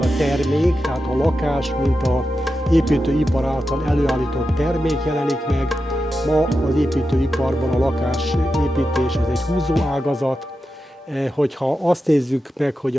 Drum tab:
CC |x---------------|----------------|----------------|----------------|
HH |x-x-x---x-x-x-x-|x-x-x---x-x-x-o-|x-x-x---x-x-x-o-|----------------|
SD |----r-------r---|----r-------r---|----r-------r---|o---------------|
BD |o--o--o--oo--o--|o--o--o----o----|o--o--o--oo--o--|o---------------|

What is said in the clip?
a termék, tehát a lakás, mint a építőipar által előállított termék jelenik meg. Ma az építőiparban a lakásépítés az egy húzó ágazat. Eh, hogyha azt nézzük meg, hogy